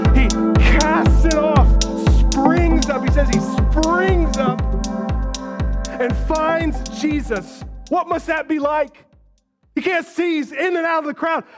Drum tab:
HH |-x-x-x-x|-x-x-x-x|-x-x-x-x|-x-x-x-x|
BD |o-o-o-o-|o-o-o-o-|o-o-o-o-|o-o-o-o-|

HH |-x-x-x-x|
BD |o-o-o-o-|